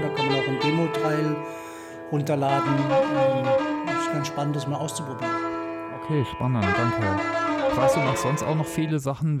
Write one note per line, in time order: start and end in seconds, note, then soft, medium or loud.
0.00 1.54 E2 medium
0.00 2.18 A2 medium
0.00 0.30 E3 medium
0.00 0.16 G4 medium
0.17 0.29 A4 medium
0.29 0.92 E3 medium
0.29 0.60 G4 medium
0.60 0.93 A4 medium
0.92 2.78 E3 medium
0.92 1.81 E4 medium
1.54 3.99 E2 medium
2.18 4.64 A2 medium
2.49 2.66 E4 medium
2.66 2.76 D4 medium
2.77 3.38 E3 medium
2.77 2.89 D4 medium
2.89 3.02 C4 medium
3.02 3.14 D4 medium
3.14 3.43 C4 medium
3.38 5.24 E3 medium
3.44 3.58 C4 medium
3.58 3.88 D4 medium
3.87 5.20 E4 medium
4.00 6.49 E2 medium
4.64 7.10 A2 medium
5.22 5.88 E3 medium
5.22 5.92 E4 medium
5.88 7.73 E3 medium
6.49 8.91 E2 medium
6.62 6.66 E4 medium
6.66 6.74 G4 medium
6.74 7.01 E4 loud
7.01 7.17 D4 medium
7.10 8.91 A2 medium
7.17 7.30 E4 medium
7.33 7.45 E4 medium
7.47 7.57 D4 medium
7.58 7.68 C4 medium
7.69 8.36 E3 medium
7.69 7.79 D4 medium
7.80 7.91 C4 medium
7.92 8.04 A3 medium
8.05 8.91 E3 medium
8.36 8.91 E3 medium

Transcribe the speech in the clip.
Da kann man auch ein Demo-Trial runterladen. Ähm, das ist ganz spannend, das mal auszuprobieren. Okay, spannend, danke. Ich weiß, du machst sonst auch noch viele Sachen.